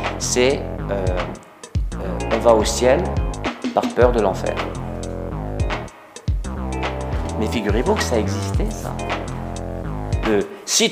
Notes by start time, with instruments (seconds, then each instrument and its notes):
Already playing: analog synth bass F1, tonewheel organ D#4 F4 G#4 C5
0.05 clap
0.22 analog synth bass F1, closed hi-hat
0.50 closed hi-hat
0.78 analog synth bass G#1
1.07 tonewheel organ D#4 F4 G#4 D#5, kick, closed hi-hat
1.18 analog synth bass D#1, clap
1.35 closed hi-hat
1.64 cross-stick, closed hi-hat
1.75 kick
1.92 analog synth bass A#1, closed hi-hat
2.04 analog synth bass A#1
2.20 tonewheel organ C#4 F4 G#4 A#4, closed hi-hat
2.32 clap
2.49 cross-stick, closed hi-hat
2.60 analog synth bass C#2, kick, clap
2.77 closed hi-hat
3.05 cross-stick, closed hi-hat
3.17 analog synth bass G#1, tonewheel organ C#4 F4 G#4 C5, kick
3.34 closed hi-hat
3.46 snare, clap
3.62 snare, closed hi-hat
3.83 snare
3.90 closed hi-hat
4.02 analog synth bass F1, kick
4.18 closed hi-hat
4.30 analog synth bass F1
4.46 tonewheel organ D#4 F4 G#4 C5, closed hi-hat
4.58 clap
4.75 analog synth bass F1, closed hi-hat
5.03 closed hi-hat
5.31 analog synth bass G#1
5.60 tonewheel organ D#4 F4 G#4 D#5, kick, closed hi-hat
5.71 analog synth bass D#1, clap
5.88 closed hi-hat
6.16 cross-stick, closed hi-hat
6.28 kick
6.44 analog synth bass C2, closed hi-hat
6.56 analog synth bass C2
6.73 tonewheel organ D4 E4 G4 A4, closed hi-hat
6.84 clap
7.01 cross-stick, closed hi-hat
7.13 analog synth bass E2, kick, clap
7.29 closed hi-hat
7.57 cross-stick
7.69 tonewheel organ D4 E4 G4 B4, kick
7.86 analog synth bass E2, closed hi-hat
7.98 clap
8.14 closed hi-hat
8.26 analog synth bass G2
8.42 closed hi-hat
8.54 analog synth bass F1, kick
8.71 closed hi-hat
8.83 analog synth bass F1
8.99 tonewheel organ D#4 F4 G#4 C5, closed hi-hat
9.11 clap
9.27 analog synth bass F1, closed hi-hat
9.56 closed hi-hat
9.84 analog synth bass G#1
10.12 tonewheel organ D#4 F4 G#4 D#5, kick, closed hi-hat
10.24 analog synth bass D#1, clap
10.41 closed hi-hat